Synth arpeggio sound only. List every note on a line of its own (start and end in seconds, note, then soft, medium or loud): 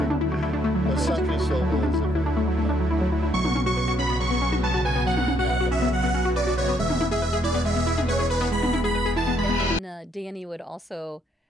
0.10 0.16 D4 medium
0.21 0.26 E4 loud
0.32 0.37 F#4 medium
0.43 0.48 E4 loud
0.53 0.57 D4 loud
0.64 0.70 A3 loud
0.75 0.80 F#3 medium
0.86 0.94 A3 medium
0.96 1.02 D4 loud
1.07 1.13 E4 loud
1.18 1.24 F#4 medium
1.29 1.34 E4 medium
1.40 1.43 F#4 medium
1.50 1.56 A3 loud
1.61 1.67 F#3 medium
1.72 1.80 A3 medium
1.83 1.88 D4 loud
1.94 1.99 E4 loud
2.04 2.10 F#4 medium
2.15 2.21 E4 medium
2.26 2.29 D4 loud
2.37 2.42 A3 loud
2.48 2.53 F#3 medium
2.58 2.67 A3 medium
2.69 2.75 D4 loud
2.80 2.88 F#3 medium
2.91 2.96 E4 medium
3.01 3.07 F#3 medium
3.12 3.18 E4 medium
3.23 3.26 E4 medium
3.34 3.39 F#3 medium
3.45 3.53 B3 medium
3.55 3.61 C#4 loud
3.66 3.72 F#4 loud
3.77 3.83 B4 medium
3.88 3.93 F#4 loud
3.99 4.02 C#4 loud
4.09 4.15 B3 medium
4.20 4.26 F#3 medium
4.31 4.39 B3 medium
4.42 4.47 C#4 medium
4.52 4.58 F#4 loud
4.63 4.69 B4 medium
4.74 4.80 F#4 medium
4.85 4.88 B4 medium
4.96 5.01 B3 loud
5.06 5.12 F#3 medium
5.17 5.26 B3 medium
5.28 5.34 C#4 medium
5.39 5.44 F#4 loud
5.50 5.55 B4 medium
5.61 5.66 F#4 medium
5.71 5.75 C#4 loud
5.82 5.88 B3 medium
5.93 5.98 F#3 medium
6.04 6.12 B3 medium
6.14 6.20 C#4 loud
6.25 6.31 F#4 loud
6.36 6.42 B4 loud
6.47 6.52 F#4 medium
6.58 6.61 B4 medium
6.68 6.74 B3 loud
6.79 6.85 G#3 medium
6.90 6.98 B3 medium
7.01 7.06 E4 loud
7.11 7.17 G#4 loud
7.22 7.28 B4 medium
7.33 7.39 G#4 loud
7.44 7.47 E4 loud
7.54 7.60 B3 medium
7.65 7.71 G#3 medium
7.76 7.84 B3 medium
7.87 7.92 E4 loud
7.98 8.03 G#4 loud
8.08 8.14 B4 loud
8.19 8.25 G#4 loud
8.30 8.33 B4 medium
8.41 8.46 B3 loud
8.52 8.57 G#3 medium
8.63 8.71 B3 medium
8.73 8.79 E4 loud
8.84 8.90 G#4 loud
8.95 9.00 B4 medium
9.06 9.11 G#4 loud
9.17 9.20 E4 loud
9.27 9.33 B3 medium
9.38 9.44 G#3 medium
9.49 9.57 B3 medium
9.60 9.65 E5 loud
9.71 9.76 E4 loud